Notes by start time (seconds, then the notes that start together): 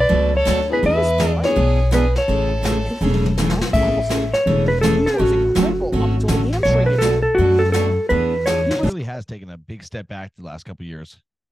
0.00 B4 D5
0.09 C#2 B2 F#3 A3 D4 F#4, brush sweep
0.36 A4 C#5
0.45 D2 B2 F#3 A3 D4 F#4, snare, hi-hat pedal
0.70 B3 D4 E4 G#4 B4
0.83 E2 E3 B3 D4 G#4 B4 E5, brush sweep
1.18 E3 B3 D4 G#4, snare, hi-hat pedal
1.28 A4
1.33 D5
1.43 B3 D4 E4 G#4 C#5, snare
1.56 B1 E3 B3 D4 G#4, brush sweep
1.91 E3 B3 D4 G#4 B4, snare, hi-hat pedal
2.16 A4 C#5, snare
2.28 A1 C#3 E3 A3 C#4 G#4, brush sweep
2.63 C#3 E3 A3 C#4 G#4, snare, hi-hat pedal
3.01 E1 C#3 E3 A3 C#4 G#4
3.14 high tom
3.26 high tom
3.38 C#3 E3 A3 C#4 G#4, snare, hi-hat pedal
3.50 snare
3.61 snare
3.73 A1 C#3 E3 A3 C#4 G#4 E5, brush sweep, kick, crash
4.09 C#3 E3 A3 C#4 G#4, snare, hi-hat pedal
4.34 C#5, snare
4.46 E1 C#3 E3 A3 C#4 G#4, brush sweep
4.68 B4
4.81 C#3 E3 A3 C#4 G#4 A4, snare, hi-hat pedal
5.06 F#4, snare
5.18 A1 D3 F#3 A3 C#4 F#4, brush sweep
5.55 F#1 D3 F#3 A3 C#4 F#4, snare, hi-hat pedal
5.92 G#1 D3 F#3 A3 C#4 F#4, brush sweep
6.28 A1 D3 F#3 A3 C#4 F#4, snare, hi-hat pedal
6.53 snare
6.63 B1 B2 F#3 A3 D4 F#4 C#5, brush sweep
6.86 B4
6.98 B2 F#3 A3 F#4 A4, snare, hi-hat pedal
7.03 D4
7.22 A4
7.35 F#2 B2 F#3 A3 F#4, brush sweep
7.39 D4 F#4
7.59 A4
7.72 B2 F#3 A3 D4 F#4 A4, snare, hi-hat pedal
8.09 E2 E3 B3 D4 G#4 B4, brush sweep
8.46 E3 B3 D4 G#4 C#5, snare, hi-hat pedal
8.71 snare
8.83 B1 E3 B3 D4 G#4, brush sweep